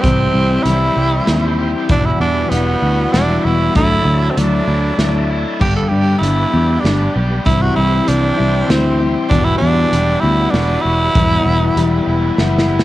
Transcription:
Already playing: overdriven electric guitar G3 G4, tonewheel organ G3
0.01 fingered electric bass C2, steel-string acoustic guitar C3 G3, tenor saxophone C4, kick, closed hi-hat
0.05 steel-string acoustic guitar E3 C4 E4, tonewheel organ C5 E5 C6
0.34 fingered electric bass C2, overdriven electric guitar E3
0.63 fingered electric bass C2, steel-string acoustic guitar E3, tenor saxophone E4, closed hi-hat
0.67 steel-string acoustic guitar G3 C4 E4
0.96 fingered electric bass C2, overdriven electric guitar G4
1.27 fingered electric bass D#2, steel-string acoustic guitar G3 C4 E4, snare, closed hi-hat
1.59 overdriven electric guitar G4
1.89 fingered electric bass E1, steel-string acoustic guitar E2 B2 E3 G3 B3 F#4, tenor saxophone D4, tonewheel organ E5 F#5 B5, kick, closed hi-hat
2.05 tenor saxophone E4
2.20 fingered electric bass E2, overdriven electric guitar E3, tenor saxophone D4
2.50 fingered electric bass E1, steel-string acoustic guitar E3 G3 B3 F#4, tenor saxophone B3, closed hi-hat
2.82 fingered electric bass D2, overdriven electric guitar F#4
3.13 fingered electric bass E1, steel-string acoustic guitar E3 G3 B3 F#4, tenor saxophone D4, overdriven electric guitar E4, snare, closed hi-hat
3.39 tenor saxophone D4
3.45 fingered electric bass E1, steel-string acoustic guitar E3 G3 B3 F#4, tenor saxophone E4
3.75 fingered electric bass D2, steel-string acoustic guitar D3 F#3 A3 D4 E4, tenor saxophone E4, tonewheel organ F#4 D5 A5, kick, closed hi-hat
4.05 fingered electric bass D2, overdriven electric guitar F#3
4.30 tenor saxophone C4
4.37 fingered electric bass D2, steel-string acoustic guitar F#3 A3 D4 E4, tenor saxophone D4, closed hi-hat
4.67 fingered electric bass D2, overdriven electric guitar E4
4.98 fingered electric bass D2, steel-string acoustic guitar F#3 A3 D4 E4, snare, closed hi-hat
5.30 overdriven electric guitar E4
5.59 fingered electric bass G1, steel-string acoustic guitar G2 D3 G3 B3 D4 G4, tonewheel organ G4 B4 B5, tenor saxophone G4, kick, crash
5.76 tenor saxophone A4
5.88 fingered electric bass G2, overdriven electric guitar G3, tenor saxophone G4
6.19 fingered electric bass G1, steel-string acoustic guitar G3 B3 D4, tenor saxophone E4
6.24 steel-string acoustic guitar G4, closed hi-hat
6.52 fingered electric bass E2, steel-string acoustic guitar G3 B3 D4 G4
6.80 fingered electric bass G1, steel-string acoustic guitar G3 B3, tenor saxophone D4
6.85 steel-string acoustic guitar D4 G4, snare, closed hi-hat
7.15 fingered electric bass B1, overdriven electric guitar G4
7.45 fingered electric bass C2, steel-string acoustic guitar C3 E3 G3 C4 E4, tonewheel organ G3 C5 E5 C6, tenor saxophone E4, kick, closed hi-hat
7.62 tenor saxophone F#4
7.76 fingered electric bass C2, overdriven electric guitar E3, tenor saxophone E4
8.07 fingered electric bass C2, steel-string acoustic guitar E3 G3 C4 E4, tenor saxophone D4, closed hi-hat
8.37 fingered electric bass C2, steel-string acoustic guitar G3 C4 E4, overdriven electric guitar G4
8.67 fingered electric bass D2, steel-string acoustic guitar E3 G3 C4 E4, tenor saxophone C4, snare, closed hi-hat
8.98 steel-string acoustic guitar G3 C4 E4, overdriven electric guitar G4
9.29 fingered electric bass E1, steel-string acoustic guitar E2 B2 E3 G3 B3 F#4, tenor saxophone D4, tonewheel organ F#5 B5, kick, closed hi-hat
9.44 tenor saxophone E4
9.58 overdriven electric guitar E3, tenor saxophone D4
9.62 fingered electric bass E2
9.92 fingered electric bass E1, steel-string acoustic guitar E3 G3 B3 F#4, closed hi-hat
10.20 fingered electric bass D2, steel-string acoustic guitar B3 F#4, tenor saxophone E4
10.24 steel-string acoustic guitar E3 G3
10.51 fingered electric bass E1, steel-string acoustic guitar E3, tenor saxophone D4, snare, closed hi-hat
10.55 steel-string acoustic guitar G3 B3 F#4
10.81 fingered electric bass E1, tenor saxophone E4
10.86 overdriven electric guitar F#4
11.14 fingered electric bass E1, steel-string acoustic guitar E2 B2 E3 G3 B3 E4, tonewheel organ B4, kick, closed hi-hat
11.46 fingered electric bass E1, overdriven electric guitar E3
11.76 fingered electric bass E1, steel-string acoustic guitar E3 G3 B3 E4, closed hi-hat
12.07 fingered electric bass E1, overdriven electric guitar E4
12.37 fingered electric bass F#1, steel-string acoustic guitar E3 G3 B3 E4, snare
12.59 snare
12.69 overdriven electric guitar E4
12.80 snare

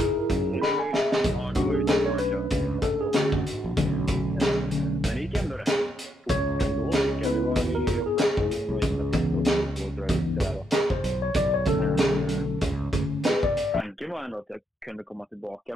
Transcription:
Already playing: tine electric piano D#4 E4 G#4 A#4
0.30 fretless electric bass F#2, kick, closed hi-hat
0.62 tine electric piano B5, snare
0.79 tine electric piano G#5
0.93 tine electric piano E5, snare
1.11 tine electric piano D#5, snare
1.24 fretless electric bass B1, kick, closed hi-hat
1.55 tine electric piano A3 C#4 D4 F#4, kick, closed hi-hat
1.70 tine electric piano A4
1.74 tine electric piano G#4
1.87 tine electric piano A4, snare, closed hi-hat
2.06 tine electric piano C#5
2.18 tine electric piano B4, closed hi-hat
2.51 fretless electric bass C#2, kick, closed hi-hat
2.82 tine electric piano A4, kick, closed hi-hat
3.01 tine electric piano G#4
3.13 tine electric piano D3 A3 C#4 F#4, snare, closed hi-hat
3.32 kick
3.47 closed hi-hat
3.64 fretless electric bass A#1
3.76 fretless electric bass B1, tine electric piano D3 A3 C#4, kick, closed hi-hat
4.07 kick, closed hi-hat
4.40 snare, closed hi-hat
4.71 tine electric piano D3 A3 C#4, closed hi-hat
5.04 kick, closed hi-hat
5.35 kick, closed hi-hat
5.66 snare, closed hi-hat
5.99 closed hi-hat
6.29 fretless electric bass C#2, tine electric piano C#5, kick, closed hi-hat
6.60 kick, closed hi-hat
6.92 snare, closed hi-hat
7.23 tine electric piano B3 D#4 E4 B4, closed hi-hat
7.56 fretless electric bass D#2, kick, closed hi-hat
7.75 tine electric piano A#4
7.87 kick, closed hi-hat
8.06 tine electric piano G#4
8.18 snare, closed hi-hat
8.37 kick
8.51 closed hi-hat
8.69 fretless electric bass C2
8.82 fretless electric bass C#2, kick, closed hi-hat
9.13 tine electric piano E3 B3 D#4, kick, closed hi-hat
9.45 snare, closed hi-hat
9.76 closed hi-hat
10.09 tine electric piano E3 B3 D#4, kick, closed hi-hat
10.40 kick, closed hi-hat
10.71 tine electric piano A#4, snare, closed hi-hat
10.90 tine electric piano C5, kick
11.04 fretless electric bass B1, closed hi-hat
11.22 tine electric piano C#5
11.34 fretless electric bass B1, tine electric piano D5, kick, closed hi-hat
11.54 tine electric piano C#5
11.66 tine electric piano D3 A3 C#4 A4, kick, closed hi-hat
11.97 snare, closed hi-hat
12.29 closed hi-hat
12.61 fretless electric bass C#2, kick, closed hi-hat
12.93 tine electric piano D3 A3 C#4, kick, closed hi-hat
13.24 tine electric piano B4, snare, closed hi-hat
13.43 tine electric piano D5, kick
13.57 closed hi-hat
13.74 fretless electric bass A#1, tine electric piano E5

